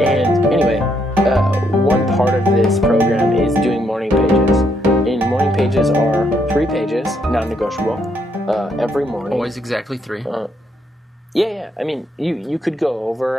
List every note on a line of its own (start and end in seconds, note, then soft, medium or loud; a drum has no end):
0.00 0.40 G2 loud
0.00 0.19 D3 medium
0.00 0.19 D4 medium
0.00 0.19 D5 medium
0.06 high conga soft
0.06 low conga medium
0.06 low agogo loud
0.25 0.41 F3 medium
0.25 0.41 F4 medium
0.25 0.41 F5 medium
0.25 high conga soft
0.25 low conga medium
0.25 low agogo medium
0.43 1.30 C2 medium
0.43 0.74 D3 medium
0.43 0.74 D4 medium
0.43 0.74 D5 medium
0.43 high conga soft
0.43 low timbale medium
0.61 high conga medium
0.61 low agogo loud
0.80 1.11 C3 medium
0.80 1.11 C4 medium
0.80 1.11 C5 medium
0.80 high conga soft
0.99 high conga soft
1.17 1.32 G3 medium
1.17 1.32 G4 medium
1.17 1.33 G5 medium
1.17 high conga loud
1.17 low agogo loud
1.35 1.87 G2 loud
1.35 1.66 C4 medium
1.35 1.66 C5 medium
1.35 1.66 C6 medium
1.35 high conga soft
1.53 high conga soft
1.53 low agogo medium
1.73 1.88 G3 medium
1.73 1.88 G4 medium
1.73 1.88 G5 medium
1.73 high conga soft
1.90 2.77 G2 medium
1.90 2.06 C3 medium
1.90 2.06 C4 medium
1.90 2.06 C5 medium
1.90 high conga medium
1.90 low agogo loud
2.09 2.39 F3 medium
2.09 2.39 F4 medium
2.09 2.40 F5 medium
2.09 high conga medium
2.27 high conga soft
2.27 low agogo loud
2.46 2.76 G3 medium
2.46 2.76 G4 medium
2.46 2.76 G5 medium
2.46 high conga soft
2.46 low agogo medium
2.64 high conga loud
2.83 3.34 A#2 loud
2.83 3.13 D3 medium
2.83 3.13 D4 loud
2.83 3.13 D5 medium
2.83 high conga soft
3.00 high conga soft
3.00 low conga medium
3.00 low agogo loud
3.19 3.35 F3 medium
3.19 3.35 F4 medium
3.19 3.35 F5 medium
3.19 high conga soft
3.19 low conga medium
3.19 low agogo medium
3.38 3.72 C2 medium
3.38 3.68 D3 medium
3.38 3.68 D4 medium
3.38 3.68 D5 medium
3.38 high conga soft
3.56 high conga medium
3.56 low agogo loud
4.11 4.25 C2 loud
4.11 4.23 C4 loud
4.11 4.23 D#4 loud
4.11 4.23 G4 loud
4.11 high conga loud
4.11 high timbale medium
4.29 4.43 C2 loud
4.29 4.41 C4 loud
4.29 4.41 D#4 loud
4.29 4.41 G4 loud
4.29 high conga loud
4.29 high timbale loud
4.48 4.62 C2 loud
4.48 4.60 C4 medium
4.48 4.60 D#4 loud
4.48 4.60 G4 loud
4.48 high conga medium
4.48 high timbale loud
4.84 4.98 C2 loud
4.84 4.97 C4 loud
4.84 4.97 D#4 loud
4.84 4.97 G4 loud
4.84 high conga loud
4.84 high timbale loud
5.21 5.73 G2 loud
5.21 high conga soft
5.21 low agogo loud
5.39 5.70 G3 medium
5.39 5.70 G4 medium
5.39 5.70 G5 medium
5.39 high conga soft
5.39 low agogo medium
5.59 high conga loud
5.76 6.28 D2 loud
5.76 6.07 D3 medium
5.76 6.07 D4 medium
5.76 6.07 D5 medium
5.76 high conga soft
5.95 high conga soft
5.95 low conga medium
5.95 low agogo loud
6.13 6.28 F3 medium
6.13 6.28 F4 medium
6.13 6.28 F5 medium
6.13 high conga soft
6.13 low agogo medium
6.31 6.64 C2 medium
6.31 6.62 D3 medium
6.31 6.62 D4 medium
6.31 6.62 D5 medium
6.31 high conga soft
6.31 low timbale medium
6.50 high conga medium
6.50 low agogo loud
6.68 6.98 D#3 medium
6.68 6.99 D#4 medium
6.68 6.99 D#5 medium
6.68 high conga soft
6.87 high conga soft
7.05 7.20 C4 medium
7.05 7.20 C5 medium
7.05 7.21 C6 medium
7.05 high conga loud
7.05 low agogo loud
7.23 7.58 D#2 loud
7.23 7.54 D#4 medium
7.23 7.54 D#5 medium
7.23 7.54 D#6 medium
7.23 high conga soft
7.42 high conga soft
7.42 low agogo medium
7.60 7.77 F2 medium
7.60 7.75 C4 medium
7.60 7.76 C5 medium
7.60 7.76 C6 medium
7.60 high conga soft
7.78 8.11 G2 medium
7.78 7.94 D#3 medium
7.78 7.94 D#4 medium
7.78 7.94 D#5 medium
7.78 high conga medium
7.78 low timbale medium
7.78 low agogo loud
7.97 8.27 F3 medium
7.97 8.28 F4 medium
7.97 8.28 F5 medium
7.97 high conga medium
8.15 high conga soft
8.15 low agogo loud
8.33 8.64 G3 medium
8.33 8.64 G4 medium
8.33 8.64 G5 medium
8.33 low agogo medium
8.53 high conga loud
8.70 9.22 D2 loud
8.70 9.01 D3 medium
8.70 9.01 D4 medium
8.70 9.01 D5 loud
8.70 high conga soft
8.88 high conga soft
8.88 low conga medium
8.88 low agogo loud
9.07 9.23 F3 medium
9.07 9.23 F4 medium
9.07 9.23 F5 medium
9.07 high conga soft
9.07 low conga medium
9.07 low agogo loud
9.25 9.58 C2 medium
9.25 9.56 D3 medium
9.25 9.56 D4 medium
9.25 9.57 D5 medium
9.25 high conga soft
9.25 low timbale medium
9.44 high conga medium
9.44 low agogo loud
9.63 9.93 D#3 loud
9.63 9.93 D#4 medium
9.63 9.93 D#5 medium
9.63 high conga soft
9.81 high conga soft
9.99 10.14 C4 medium
9.99 10.15 C5 medium
9.99 10.15 C6 medium
9.99 high conga loud
9.99 low agogo loud
10.18 10.69 G2 loud
10.18 10.48 D#4 medium
10.18 10.48 D#5 medium
10.18 10.48 D#6 medium
10.18 high conga soft
10.36 high conga medium
10.36 high timbale loud
10.36 low agogo medium
10.48 high timbale loud
10.55 10.70 C4 medium
10.55 10.70 C5 medium
10.55 10.70 C6 medium
10.60 low timbale loud
10.73 11.06 C2 medium
10.73 10.88 D#3 medium
10.73 10.88 D#4 medium
10.73 10.88 D#5 medium
10.73 low conga loud
10.73 low timbale medium
10.73 low agogo loud
10.84 low timbale medium
10.91 11.06 G3 medium
10.91 11.06 G4 medium
10.91 11.07 G5 medium
10.91 low conga medium
10.97 low timbale medium